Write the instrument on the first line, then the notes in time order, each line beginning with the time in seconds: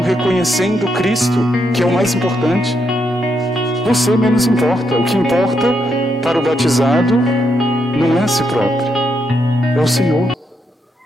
clean electric guitar
Already playing: B2 A#3 D#4 F#4
0.19 F#4
0.53 D#4
0.87 F#4
1.21 B2
1.54 A#3
1.87 C#4
2.04 D#4
2.21 F#4
2.55 D#4
2.89 F#4
3.23 D#4
3.56 F#4
3.90 B2
4.23 B3
4.57 C#4
4.91 G#4
5.25 C#4
5.58 G#4
5.91 C#4
6.26 G#4
6.59 B2
6.93 B3
7.26 C#4
7.60 G#4
7.94 C#4
8.28 G#4
8.61 C#4
8.95 G#4
9.30 B2
9.63 D#4
9.97 C#4
10.30 F#4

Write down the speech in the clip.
reconhecendo Cristo, que é o mais importante. Você menos importa. O que importa para o batizado não é a si próprio, é o Senhor.